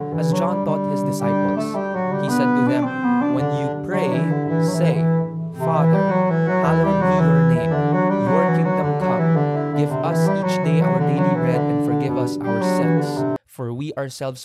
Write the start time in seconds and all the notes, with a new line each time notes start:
Already playing: D2 D3
0.11 G2 E3
0.31 D3 F#3
0.48 G3
0.66 D3 G3
0.86 G3
1.04 D3
1.20 D2 G3 G4
1.41 A2
1.57 D3 A3 A4
1.74 G3 G4
1.94 A2 F#3 F#4
2.11 D3 G3 G4
2.29 B2 B3 B4
2.48 F#3
2.65 B2 D4 D5
2.83 F#3 C4 C5
3.03 B2 B3
3.20 F#3 D4 D5
3.37 G2 D3 D4
3.57 D3
3.74 G3
3.91 D3 F#3 F#4
4.04 D4
4.11 E3 G3 E4
4.27 D3
4.32 D3
4.45 A2 E4
4.49 E3
4.65 E3 F#3
4.73 E3 E4
4.82 A2
4.91 D3
4.95 E3 E4
4.99 E3
5.20 A2
5.36 E3
5.53 A2 C4
5.58 C3
5.74 E4
5.79 E3
5.92 G3 G4
6.07 E3 A3 C4 F#4
6.11 F#3
6.29 E3 E4
6.45 E3 F#3 A3 C4 F#4
6.62 E2 E3 E4
6.82 G3 G4
7.00 F#3 F#4
7.16 E3 G3 B3 E4
7.54 E3 G3 B3 E4
7.70 D2 D3 D4
7.92 F#3 F#4
8.09 G3 G4
8.26 D3 F#3 A3 F#4
8.48 E3
8.63 D3 F#3 A3 F#4
8.81 G2 D3 D4
9.00 F#3 F#4
9.17 E3 E4
9.34 D3 G3 B3 D4
9.54 E4
9.72 D3 G3 B3 D4
9.89 A2 C3 C4
10.04 D3
10.09 E3 E4
10.25 G3 G4
10.43 E3 F#3 A3 C4 F#4
10.63 E3 E4
10.80 E3 F#3 A3 C4 F#4
10.98 D2 D3 D4
11.17 F#3 F#4
11.35 E3 E4
11.51 D3 F#3 A3 D4
11.89 D3 F#3 A3 D4
12.07 G2 B2 B3
12.43 G3 G4
12.61 F#3 G3 B3 D4 F#4
12.81 E3
12.98 D3 G3 B3 D4
13.16 A2 C3 C4